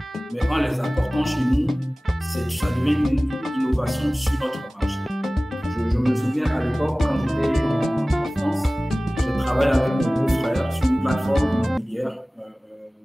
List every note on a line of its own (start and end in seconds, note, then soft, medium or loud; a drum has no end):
0.00 0.27 G4 medium
0.15 0.30 A3 medium
0.15 closed hi-hat soft
0.30 closed hi-hat soft
0.40 0.66 C2 medium
0.40 0.58 E4 medium
0.40 0.67 A4 medium
0.40 kick medium
0.40 cross-stick medium
0.40 closed hi-hat soft
0.68 0.98 C3 medium
0.68 closed hi-hat soft
0.84 0.92 D4 medium
0.84 1.10 A4 medium
0.84 cross-stick medium
0.84 closed hi-hat soft
0.97 1.21 C2 medium
0.97 1.05 E4 medium
0.97 kick medium
0.97 closed hi-hat soft
1.11 1.20 D4 medium
1.11 1.24 G4 medium
1.24 1.37 A1 medium
1.24 1.40 E4 medium
1.24 1.50 A4 medium
1.24 closed hi-hat soft
1.39 1.50 C3 medium
1.39 closed hi-hat soft
1.53 kick medium
1.53 closed hi-hat soft
1.66 1.91 C3 medium
1.66 1.83 D4 medium
1.66 cross-stick medium
1.82 closed hi-hat soft
1.96 closed hi-hat soft
2.05 2.55 E2 medium
2.05 2.20 A4 medium
2.05 kick medium
2.05 cross-stick medium
2.05 closed hi-hat soft
2.21 2.47 G4 medium
2.35 2.50 C4 medium
2.35 closed hi-hat soft
2.51 closed hi-hat soft
2.60 2.99 F2 medium
2.60 2.77 D4 medium
2.60 2.87 C5 medium
2.60 kick medium
2.60 cross-stick medium
2.60 closed hi-hat soft
2.88 3.03 G4 medium
2.88 closed hi-hat soft
3.03 3.27 C2 medium
3.03 3.12 C4 medium
3.03 cross-stick medium
3.03 closed hi-hat soft
3.17 3.25 D4 medium
3.17 kick medium
3.17 closed hi-hat soft
3.30 3.39 C4 medium
3.30 3.43 G4 medium
3.43 3.60 D4 medium
3.43 3.69 A4 medium
3.43 cross-stick medium
3.43 closed hi-hat soft
3.60 closed hi-hat soft
3.72 4.09 D2 medium
3.72 kick medium
3.72 closed hi-hat soft
3.86 4.12 C4 medium
3.86 4.02 C4 medium
3.86 cross-stick medium
3.99 closed hi-hat soft
4.13 4.37 C2 medium
4.13 closed hi-hat soft
4.26 4.40 A4 medium
4.26 kick medium
4.26 cross-stick medium
4.26 closed hi-hat soft
4.40 4.67 G4 medium
4.54 muted steel-string acoustic guitar stroke medium
4.54 closed hi-hat soft
4.70 closed hi-hat soft
4.81 5.05 G2 medium
4.81 4.97 D4 medium
4.81 5.07 A4 medium
4.81 kick medium
4.81 cross-stick medium
4.81 closed hi-hat soft
5.07 5.37 G3 medium
5.07 5.22 G4 medium
5.07 closed hi-hat soft
5.23 5.31 C4 medium
5.23 5.49 A4 medium
5.23 cross-stick medium
5.23 closed hi-hat soft
5.37 5.60 G2 medium
5.37 5.44 D4 medium
5.37 kick medium
5.37 closed hi-hat soft
5.51 5.58 C4 medium
5.51 5.63 G4 medium
5.63 5.76 F2 medium
5.63 5.80 D4 medium
5.63 5.89 A4 medium
5.63 closed hi-hat soft
5.77 5.88 E2 medium
5.77 closed hi-hat soft
5.90 6.04 A2 medium
5.90 kick medium
5.90 closed hi-hat soft
6.04 6.29 A2 medium
6.04 6.21 C#4 medium
6.04 6.31 G4 medium
6.04 cross-stick medium
6.19 closed hi-hat soft
6.34 closed hi-hat soft
6.45 6.93 D#2 medium
6.45 6.60 A4 medium
6.45 kick medium
6.45 cross-stick medium
6.45 closed hi-hat soft
6.60 6.86 G4 medium
6.74 muted steel-string acoustic guitar stroke medium
6.74 closed hi-hat soft
6.88 closed hi-hat soft
7.00 7.48 D2 medium
7.00 7.13 D4 medium
7.00 7.15 E4 medium
7.00 7.26 D5 medium
7.00 kick medium
7.00 cross-stick medium
7.00 closed hi-hat medium
7.00 maracas medium
7.16 high conga medium
7.27 8.06 E4 medium
7.27 7.53 C5 medium
7.27 closed hi-hat medium
7.27 maracas medium
7.43 7.50 D4 medium
7.43 cross-stick medium
7.43 closed hi-hat soft
7.54 7.79 D3 medium
7.54 7.63 E4 medium
7.54 7.80 D5 medium
7.54 kick medium
7.54 closed hi-hat soft
7.54 maracas medium
7.70 7.77 D4 medium
7.80 7.98 E4 medium
7.80 8.07 G4 medium
7.80 cross-stick medium
7.80 closed hi-hat medium
7.80 low conga medium
7.80 maracas medium
7.96 8.20 D3 medium
7.96 closed hi-hat medium
8.08 8.34 A4 medium
8.08 kick medium
8.08 closed hi-hat medium
8.08 low conga medium
8.08 maracas medium
8.13 8.24 F4 loud
8.25 8.40 D4 medium
8.25 cross-stick medium
8.36 8.60 G2 loud
8.36 8.88 D4 medium
8.36 8.62 G4 medium
8.36 closed hi-hat medium
8.36 high conga medium
8.36 maracas medium
8.52 closed hi-hat soft
8.64 8.90 A4 medium
8.64 kick medium
8.64 cross-stick medium
8.64 closed hi-hat soft
8.64 maracas medium
8.78 9.13 A1 medium
8.90 9.06 A3 medium
8.90 9.17 G4 medium
8.90 closed hi-hat soft
8.90 high conga medium
8.90 low conga medium
8.90 maracas medium
9.07 closed hi-hat soft
9.07 high conga medium
9.17 9.67 C2 medium
9.17 9.59 C4 medium
9.17 9.33 E4 medium
9.17 9.43 D5 medium
9.17 kick medium
9.17 cross-stick medium
9.17 closed hi-hat soft
9.17 maracas loud
9.35 high conga medium
9.44 9.71 C5 medium
9.44 closed hi-hat soft
9.44 maracas medium
9.61 9.99 C4 medium
9.61 9.68 D4 medium
9.61 cross-stick medium
9.61 closed hi-hat soft
9.72 9.97 C3 medium
9.72 9.81 E4 medium
9.72 9.98 D5 medium
9.72 kick medium
9.72 closed hi-hat soft
9.72 maracas loud
9.87 9.94 G3 medium
10.00 10.15 E4 medium
10.00 10.26 G4 medium
10.00 closed hi-hat soft
10.00 low conga medium
10.00 maracas medium
10.04 10.53 E4 medium
10.16 10.39 C3 medium
10.16 closed hi-hat soft
10.28 10.54 A4 medium
10.28 kick medium
10.28 closed hi-hat soft
10.28 low conga medium
10.28 maracas medium
10.44 cross-stick medium
10.54 10.79 E2 loud
10.54 10.81 G4 medium
10.54 closed hi-hat soft
10.54 high conga medium
10.54 maracas medium
10.71 closed hi-hat soft
10.81 11.08 A4 medium
10.81 kick medium
10.81 cross-stick medium
10.81 closed hi-hat soft
10.81 maracas medium
10.98 11.32 G2 medium
11.09 11.24 C4 medium
11.09 11.35 G4 medium
11.09 closed hi-hat soft
11.09 high conga medium
11.09 low conga medium
11.09 maracas medium
11.24 closed hi-hat soft
11.24 high conga medium
11.35 11.78 F2 medium
11.35 11.51 D4 medium
11.35 11.62 D5 medium
11.35 kick medium
11.35 cross-stick medium
11.35 closed hi-hat soft
11.35 maracas medium
11.39 11.68 A3 medium
11.52 high conga medium
11.63 11.78 C4 loud
11.63 11.78 C5 medium
11.63 closed hi-hat medium
11.63 maracas medium